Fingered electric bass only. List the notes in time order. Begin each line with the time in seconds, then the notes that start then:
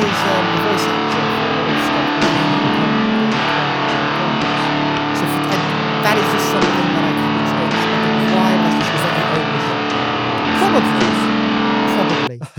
0.02 A1
1.13 F1
2.22 C2
3.32 D1
3.88 D1
4.42 D1
5.51 A1
6.62 C2
7.17 A1
7.73 A1
8.80 A1
9.90 F1
11.00 C2
12.10 D1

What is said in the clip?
is um, the voice actor for a lot of stuff, but mainly the clone, the clones in the Clone Wars. So for, I, that is just something that I, it's, it's, I don't know why, but that's just is something that the only. Bradley you know so Probably. just- Probably.